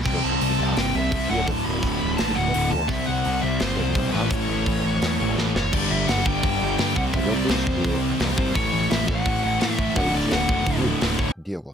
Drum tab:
CC |x-------|--------|--------|--------|
HH |--o-o-o-|o-o-o-o-|o-o-o-o-|o-o-o---|
SD |----o---|----o---|----o---|----o-oo|
BD |o-----o-|o-o-----|o-----o-|o-o-----|

CC |x-------|--------|--------|--------|
HH |--o-o-o-|o-o-o-o-|o-o-o-o-|o-o-o-o-|
SD |--o---o-|--o---o-|--o---o-|--o---o-|
BD |o--oo--o|o--oo--o|o--oo--o|o--oo--o|